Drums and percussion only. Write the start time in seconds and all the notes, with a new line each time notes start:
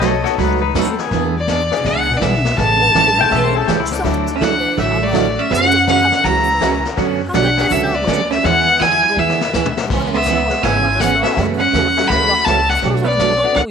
0.01 kick, snare, hi-hat pedal
0.25 snare
0.38 brush sweep, kick, snare
0.75 kick, snare, hi-hat pedal
0.98 snare
1.11 brush sweep, kick, snare
1.48 kick, snare, hi-hat pedal
1.72 snare
1.85 brush sweep, kick, snare
2.21 kick, snare, hi-hat pedal
2.45 snare
2.58 brush sweep, kick, snare
2.95 kick, snare, hi-hat pedal
3.31 brush sweep, kick, snare
3.68 kick, snare, hi-hat pedal
3.92 snare
4.04 brush sweep, kick, snare
4.41 kick, snare, hi-hat pedal
4.78 brush sweep, kick, snare
5.14 kick, snare, hi-hat pedal
5.51 brush sweep, kick, snare
5.88 kick, snare, hi-hat pedal
6.12 snare
6.24 brush sweep, kick, snare
6.61 kick, snare, hi-hat pedal
6.85 snare
6.97 brush sweep, kick, snare
7.34 kick, snare, hi-hat pedal
7.58 snare
7.71 brush sweep, kick, snare
8.07 kick, snare, hi-hat pedal
8.32 snare
8.44 brush sweep, kick, snare
8.81 kick, snare, hi-hat pedal
9.29 snare
9.41 snare
9.54 snare, hi-hat pedal
9.66 mid tom
9.77 snare
9.90 brush sweep, kick, snare, crash
10.26 kick, snare, hi-hat pedal
10.50 snare
10.63 brush sweep, kick, snare
11.00 kick, snare, hi-hat pedal
11.24 snare
11.37 brush sweep, kick, snare
11.74 kick, snare, hi-hat pedal
11.97 snare
12.10 brush sweep, kick, snare
12.46 kick, snare, hi-hat pedal
12.69 snare
12.82 brush sweep, kick, snare
13.19 kick, snare, hi-hat pedal
13.56 brush sweep, kick, snare